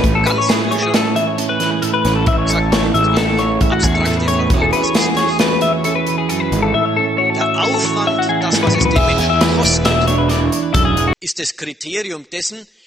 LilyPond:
<<
  \new Staff \with { instrumentName = "Clean electric guitar" } { \time 5/4 \key a \major \tempo 4 = 134 r16 a'16 b'16 cis''16 gis'8 cis''16 gis'16 a'8 e''16 cis''16 a'16 b'8 gis'16 a'16 b'8 a'16 | e''16 cis''16 a'8 cis''16 a'16 e''8 a'16 a'16 cis''8 e''16 fis'16 gis'16 a'8 b'16 cis''16 b'16 | r16 a'16 b'16 cis''16 gis'8 cis''16 gis'16 b'8 e''16 cis''16 a'16 b'8 gis'16 a'16 b'8 a'16 | e''16 cis''16 a'8 cis''16 a'16 e''8 a'16 a'16 cis''8 e''16 fis'16 gis'16 a'8 b'16 cis''16 b'16 |
e''8 gis''16 e''16 b'8 d''16 b'16 e''8 cis''16 b'16 d''16 cis''8 b'16 a'16 gis'8 fis'16 | }
  \new Staff \with { instrumentName = "Clean electric guitar" } { \time 5/4 \key a \major << { r8 cis'8 e'8 gis'8 cis'4 cis'4. cis'8 | r8 cis'8 e'8 gis'8 cis'4 cis'4. cis'8 | <e cis' fis' gis'>8 cis'8 fis'8 gis'8 cis'4 cis'2 | r8 cis'8 fis'8 cis''8 cis'4 cis'2 |
gis'8 cis'16 e'8. e'4 d'4 d'4. | } \\ { <a, e>2~ <a, e>8 e4 e8 a,4 | a,2~ a,8 e4 e8 a,4 | e,2~ e,8 e4 e8 fis,8 gis,8 | a,2~ a,8 e4 e8 gis,8 fis,8 |
e,4 e4 b,4 e4 fis,8 gis,8 | } >> }
  \new Staff \with { instrumentName = "Picked electric bass" } { \clef bass \time 5/4 \key a \major a,,8 r1 a,,8 | a,,4. a,,4. a,,8 e,4. | e,,8 r1 gis,,8 | r1 r4 |
e,,8 e,4 e,,2 r8 e,,4 | }
  \new DrumStaff \with { instrumentName = "Drums" } \drummode { \time 5/4 <hh bd>8 hh8 <hh sn>8 hh8 <hh sn>8 hh8 hh8 <hh sn>8 hh8 <hh sn>8 | <hh bd>8 hh8 <hh sn>8 hh8 <hh sn>8 hh8 <hh bd>8 <hh bd>8 <hh sn>8 hh8 | <hh bd>8 hh8 <hh sn>8 <hh sn>8 <hh sn>8 hh8 hh8 hh8 hh8 hh8 | r4 r4 r4 r4 \tuplet 3/2 { sn8 toml8 tomfh8 } |
<cymc bd>8 hh8 <hh sn>8 hh8 <hh sn>8 hh8 <hh sn>8 hh8 <hh bd>8 hh8 | }
>>